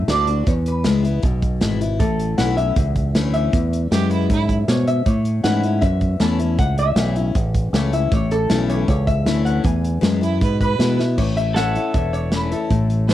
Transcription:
Already playing: steel-string acoustic guitar A2
0.08 fingered electric bass D2, steel-string acoustic guitar D3 A3 D4 F#4, resonator guitar played with a steel bar D5, snare, closed hi-hat
0.27 steel-string acoustic guitar D4 F#4, closed hi-hat
0.47 fingered electric bass E2, steel-string acoustic guitar E2, resonator guitar played with a steel bar C#5, kick, closed hi-hat
0.66 resonator guitar played with a steel bar B4, closed hi-hat
0.84 fingered electric bass C#2, steel-string acoustic guitar E3 G#3 B3 E4, snare, closed hi-hat
1.03 steel-string acoustic guitar B3 E4, closed hi-hat
1.23 fingered electric bass B1, steel-string acoustic guitar B2, kick, closed hi-hat
1.42 kick, closed hi-hat
1.61 fingered electric bass G#1, steel-string acoustic guitar E3 G#3 B3 E4, snare, closed hi-hat
1.81 steel-string acoustic guitar B3 E4, closed hi-hat
1.99 fingered electric bass A1, steel-string acoustic guitar A2, resonator guitar played with a steel bar A4, kick, closed hi-hat
2.19 closed hi-hat
2.38 fingered electric bass B1, steel-string acoustic guitar E3 A3 C#4 E4, resonator guitar played with a steel bar F#5, snare, closed hi-hat
2.57 steel-string acoustic guitar C#4 E4, resonator guitar played with a steel bar E5, closed hi-hat
2.76 fingered electric bass C#2, steel-string acoustic guitar E2, kick, closed hi-hat
2.96 kick, closed hi-hat
3.15 fingered electric bass D2, steel-string acoustic guitar E3 A3 C#4 E4, snare, closed hi-hat
3.34 resonator guitar played with a steel bar E5, closed hi-hat
3.53 fingered electric bass E2, steel-string acoustic guitar E2, kick, closed hi-hat
3.73 closed hi-hat
3.91 fingered electric bass F#2, steel-string acoustic guitar E3 G#3 B3 E4, fiddle G4, snare, closed hi-hat
4.11 fiddle E4, closed hi-hat
4.30 steel-string acoustic guitar F#2, fingered electric bass G#2, fiddle E4, kick, closed hi-hat
4.49 kick, closed hi-hat
4.68 steel-string acoustic guitar G#2, fingered electric bass B2, resonator guitar played with a steel bar C#5, snare, closed hi-hat
4.87 resonator guitar played with a steel bar E5, closed hi-hat
5.06 steel-string acoustic guitar A2, fingered electric bass A2, resonator guitar played with a steel bar C#5, kick, closed hi-hat
5.25 closed hi-hat
5.43 fingered electric bass G#2, steel-string acoustic guitar E3 A3 C#4 E4, resonator guitar played with a steel bar F#5, snare, closed hi-hat
5.63 steel-string acoustic guitar C#4 E4, closed hi-hat
5.81 steel-string acoustic guitar E2, fingered electric bass F#2, resonator guitar played with a steel bar E5, kick, closed hi-hat
6.01 kick, closed hi-hat
6.20 fingered electric bass E2, steel-string acoustic guitar E3 A3 C#4 E4, resonator guitar played with a steel bar A5, snare, closed hi-hat
6.39 steel-string acoustic guitar C#4 E4, closed hi-hat
6.59 fingered electric bass C#2, steel-string acoustic guitar A2, resonator guitar played with a steel bar F#5, kick, closed hi-hat
6.78 resonator guitar played with a steel bar E5, closed hi-hat
6.96 fingered electric bass B1, steel-string acoustic guitar E3 A3 C#4 E4, snare, closed hi-hat
7.16 steel-string acoustic guitar C#4 E4, closed hi-hat
7.35 fingered electric bass A1, steel-string acoustic guitar E2, kick, closed hi-hat
7.55 kick, closed hi-hat
7.73 fingered electric bass C#2, steel-string acoustic guitar E3 A3 C#4 E4, resonator guitar played with a steel bar C#5, snare, closed hi-hat
7.92 steel-string acoustic guitar C#4 E4, resonator guitar played with a steel bar E5, closed hi-hat
8.12 fingered electric bass A1, steel-string acoustic guitar A2, resonator guitar played with a steel bar C#5, kick, closed hi-hat
8.31 resonator guitar played with a steel bar A4, closed hi-hat
8.49 fingered electric bass B1, steel-string acoustic guitar E3 A3 C#4 E4, snare, closed hi-hat
8.70 resonator guitar played with a steel bar C#5, closed hi-hat
8.88 fingered electric bass C#2, steel-string acoustic guitar E2, resonator guitar played with a steel bar C#5, kick, closed hi-hat
9.07 resonator guitar played with a steel bar E5, kick, closed hi-hat
9.26 fingered electric bass D2, steel-string acoustic guitar E3 A3 C#4 E4, snare, closed hi-hat
9.45 resonator guitar played with a steel bar F#5, closed hi-hat
9.64 steel-string acoustic guitar E2, fingered electric bass E2, resonator guitar played with a steel bar G#5, kick, closed hi-hat
9.85 closed hi-hat
10.01 fingered electric bass F#2, steel-string acoustic guitar E3 G#3 B3 E4, snare, closed hi-hat
10.21 steel-string acoustic guitar B3 E4, fiddle E4, closed hi-hat
10.41 fingered electric bass G#2, steel-string acoustic guitar B2, fiddle B4, kick, closed hi-hat
10.61 resonator guitar played with a steel bar B4, fiddle B4, kick, closed hi-hat
10.79 fingered electric bass B2, steel-string acoustic guitar E3 G#3 B3 E4, snare, closed hi-hat
10.99 steel-string acoustic guitar B3 E4, snare
11.18 fingered electric bass A1, steel-string acoustic guitar A2, resonator guitar played with a steel bar C#5, kick, crash
11.37 resonator guitar played with a steel bar E5, closed hi-hat
11.54 steel-string acoustic guitar E3 A3 C#4 E4, pedal steel guitar A4 C#5 E5, resonator guitar played with a steel bar F#5, snare, closed hi-hat
11.75 steel-string acoustic guitar C#4 E4, closed hi-hat
11.94 fingered electric bass E1, steel-string acoustic guitar E2, resonator guitar played with a steel bar E5, kick, closed hi-hat
12.13 resonator guitar played with a steel bar C#5, closed hi-hat
12.32 steel-string acoustic guitar E3 A3 C#4 E4, resonator guitar played with a steel bar B4, snare, closed hi-hat
12.52 steel-string acoustic guitar C#4 E4, resonator guitar played with a steel bar A4, closed hi-hat
12.70 fingered electric bass A1, steel-string acoustic guitar A2, kick, closed hi-hat
12.90 closed hi-hat
13.08 steel-string acoustic guitar E3 A3 C#4, fiddle C#5, snare, closed hi-hat

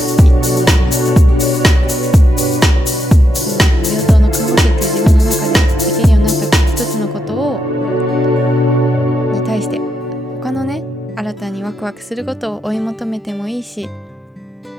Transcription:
Already playing: string machine B2 D4 F#4 A4 C#5
0.08 shaker
0.18 kick, shaker
0.43 open hi-hat, shaker
0.56 shaker
0.67 kick, snare, shaker
0.92 open hi-hat, shaker
1.05 shaker
1.16 string machine B4, kick, shaker
1.40 open hi-hat, shaker
1.54 shaker
1.65 kick, snare, shaker
1.89 open hi-hat, shaker
2.03 shaker
2.13 kick, shaker
2.38 open hi-hat, shaker
2.52 shaker
2.62 kick, snare, shaker
2.86 open hi-hat, shaker
3.00 shaker
3.11 string machine D3 E4 F4 A4 C5, kick, shaker
3.35 open hi-hat, shaker
3.49 shaker
3.60 kick, snare, shaker
3.84 open hi-hat, shaker
3.98 shaker
4.08 kick, shaker
4.33 open hi-hat, shaker
4.47 shaker
4.58 kick, snare, shaker
4.81 open hi-hat, shaker
4.96 shaker
5.06 kick, shaker
5.19 open hi-hat, shaker
5.31 open hi-hat, shaker
5.45 shaker
5.54 kick, snare, shaker
5.69 shaker
5.79 open hi-hat, shaker
5.93 shaker
6.04 kick, shaker
6.28 open hi-hat, shaker
6.42 shaker
6.53 kick, snare, shaker
6.67 shaker
6.77 open hi-hat, shaker
6.90 shaker
7.01 string machine B2 D4 F#4 A4 C#5

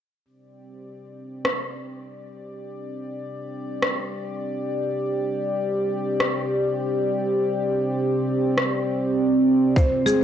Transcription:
0.25 analog synth pad C4 G4 D5
1.45 cross-stick
3.82 cross-stick
6.20 cross-stick
8.58 cross-stick
9.76 analog synth pad F4 C5 G5, marimba C5, kick, cabasa
10.06 marimba G#4, high conga, cabasa

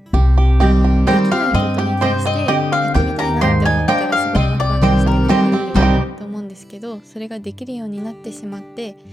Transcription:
0.13 upright bass C2, steel-string acoustic guitar C3, five-string banjo G4
0.38 five-string banjo G4
0.60 steel-string acoustic guitar D#3 G3 C4 G4, mandolin C4 G4 D#5 G5, five-string banjo G4
0.84 five-string banjo G4
1.07 steel-string acoustic guitar D#3 G3 C4 G4, mandolin C4 G4 D#5 G5, five-string banjo C5
1.32 five-string banjo C4, steel-string acoustic guitar C4 G4, mandolin F5
1.54 upright bass G2, steel-string acoustic guitar G2, five-string banjo C4, mandolin D#5
1.78 five-string banjo G4, mandolin G4
2.01 steel-string acoustic guitar C3, mandolin C4 G4 C5 D#5 G5, five-string banjo C5
2.26 five-string banjo C4, mandolin D#5
2.48 steel-string acoustic guitar D3, mandolin C4 G4 D#5 G5, five-string banjo G4
2.72 five-string banjo C4, mandolin F5
2.94 upright bass D#2, steel-string acoustic guitar D#3, five-string banjo G4, mandolin G5
3.19 five-string banjo G4, mandolin A#5
3.41 steel-string acoustic guitar G#2, mandolin A#3 G4 D#5 G5 C6, five-string banjo C5
3.65 five-string banjo D#4, mandolin G#5
3.88 mandolin A#3 G4 D#5 G5, steel-string acoustic guitar D4, five-string banjo C5
4.12 five-string banjo G4, mandolin F5
4.35 upright bass C2, steel-string acoustic guitar C3, five-string banjo C4, mandolin D#5
4.60 five-string banjo G4, mandolin D5
4.82 steel-string acoustic guitar D#3 G3 C4 G4, mandolin C4 G4 C5 D#5 G5, five-string banjo C5
5.06 five-string banjo G4, mandolin A#4
5.28 steel-string acoustic guitar D#3 G3 C4 G4, mandolin C4 G4 C5 D#5 G5, five-string banjo G4
5.52 five-string banjo C4, steel-string acoustic guitar C4 G4
5.74 upright bass C2, steel-string acoustic guitar C3 D#3 G3 C4 G4, five-string banjo G3, mandolin C4 G4 C5 D#5 G5
5.79 five-string banjo C4 D#4 G4

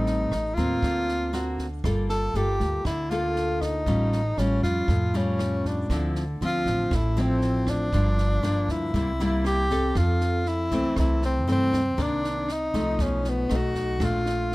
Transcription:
Already playing: upright bass A1, nylon-string guitar A2 G3 C4 D#4, tenor saxophone D#4
0.06 snare
0.32 upright bass A1, cross-stick, snare
0.54 upright bass D#2, nylon-string guitar A#3 C4, tenor saxophone F4, kick, snare
0.83 upright bass D2, nylon-string guitar D3, kick, snare
1.08 snare
1.33 nylon-string guitar A#3 C4 F#4, cross-stick, snare
1.58 kick, snare
1.84 upright bass G1, nylon-string guitar G3 A#3 F4 A4, kick, cross-stick, snare
2.09 tenor saxophone A4, snare
2.34 upright bass G1, nylon-string guitar A#3 F4 A4, tenor saxophone G4, snare
2.60 upright bass D2, kick, snare
2.85 upright bass D2, nylon-string guitar D3, tenor saxophone E4, kick, cross-stick, snare
3.10 nylon-string guitar A#3 F4 A4, tenor saxophone F4, snare
3.36 snare
3.61 tenor saxophone D#4, kick, cross-stick, snare
3.86 upright bass A1, nylon-string guitar A2 G3 C#4 F4, kick, snare
4.12 snare
4.37 upright bass A1, nylon-string guitar G3 C#4 F4, tenor saxophone C#4, cross-stick, snare
4.63 upright bass F2, tenor saxophone F4, kick, snare
4.88 upright bass F2, nylon-string guitar A2, kick, snare
5.14 nylon-string guitar G3 C#4 F4, tenor saxophone C#4, snare
5.39 cross-stick, snare
5.64 tenor saxophone D4, kick, snare
5.90 upright bass D2, nylon-string guitar D3 F3 C4 E4, kick, cross-stick, snare
6.15 snare
6.41 upright bass D2, nylon-string guitar F3 C4, tenor saxophone F4, snare
6.66 upright bass A1, kick, snare
6.91 upright bass A1, nylon-string guitar A2, tenor saxophone E4, kick, cross-stick, snare
7.17 nylon-string guitar F3 C4 E4, snare
7.21 tenor saxophone C4
7.41 snare
7.67 tenor saxophone D4, kick, cross-stick, snare
7.92 upright bass G1, nylon-string guitar G2 F3 A#3 D4, kick, snare
8.18 snare
8.43 upright bass G1, nylon-string guitar F3 A#3 D4, cross-stick, snare
8.68 upright bass D2, tenor saxophone E4, kick, snare
8.94 upright bass C2, nylon-string guitar C3 G3 A#3 E4, kick, snare
9.20 nylon-string guitar G3 A#3 E4, snare
9.45 tenor saxophone G4, cross-stick, snare
9.70 nylon-string guitar C4 A4, kick, snare
9.95 upright bass F2, nylon-string guitar F2, tenor saxophone F4, kick, cross-stick, snare
10.20 snare
10.46 tenor saxophone E4, snare
10.71 upright bass C2, nylon-string guitar E3 A3 C4, kick, snare
10.96 upright bass C2, nylon-string guitar C3, tenor saxophone E4, kick, cross-stick, snare
11.22 tenor saxophone C4, snare
11.47 upright bass G2, nylon-string guitar E3 A3 C4, snare
11.52 tenor saxophone C4
11.73 kick, cross-stick, snare
11.97 upright bass C2, nylon-string guitar C3 D#3 A#3 D4, kick, snare
12.02 tenor saxophone D4
12.24 snare
12.48 cross-stick, snare
12.53 tenor saxophone D#4
12.74 upright bass C2, nylon-string guitar F3 A3 D#4, kick, snare
12.99 upright bass B1, nylon-string guitar B2, tenor saxophone C#4, kick, snare
13.24 snare
13.29 tenor saxophone B3
13.49 upright bass B1, nylon-string guitar A3 D#4, cross-stick, snare
13.56 tenor saxophone F#4
13.75 kick, snare
14.00 upright bass A#1, nylon-string guitar A#2 A3 D4, kick, cross-stick, snare
14.04 tenor saxophone F4
14.26 snare
14.52 snare

